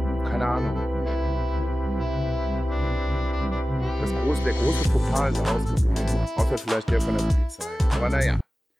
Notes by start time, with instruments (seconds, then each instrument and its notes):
Already playing: wobble bass C2, ambient pad C3 E4 B4, tonewheel organ C4 E4 G4 B4
0.56 harmonica A4
0.75 harmonica A4
1.06 harmonica G3 A3 E4
1.98 harmonica E4
2.71 harmonica D4
3.32 harmonica D4
3.51 harmonica D4
3.63 reverse cymbal
3.82 harmonica G4
4.85 wobble bass A1, tonewheel organ C4 G4 A4 B4, kick, closed hi-hat, crash, shaker
5.05 shaker
5.16 cross-stick, shaker
5.35 tonewheel organ C4 G4 A4 B4, closed hi-hat, shaker
5.46 harmonica A4, clap, closed hi-hat, shaker
5.66 harmonica A4, shaker
5.77 wobble bass A1, kick, shaker
5.96 harmonica G3 A3 E4, tonewheel organ C4 G4 A4 B4, closed hi-hat, shaker
6.08 closed hi-hat, shaker
6.27 shaker
6.38 tonewheel organ C4 G4 A4 B4, kick, shaker
6.57 closed hi-hat, shaker
6.69 clap, closed hi-hat, shaker
6.88 slap bass A1, harmonica E4, kick, shaker
7.00 shaker
7.19 closed hi-hat, shaker
7.30 kick, closed hi-hat, shaker
7.49 shaker
7.61 harmonica A4, cross-stick, shaker
7.80 tonewheel organ C4 G4 A4 B4, kick, closed hi-hat, shaker
7.91 wobble bass C2, harmonica E4 A4, clap, closed hi-hat, shaker
8.10 shaker
8.21 shaker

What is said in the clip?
keine Ahnung. Das große, der große Fauxpas ist ausgeblieben. Außer vielleicht der von der Polizei. Aber naja,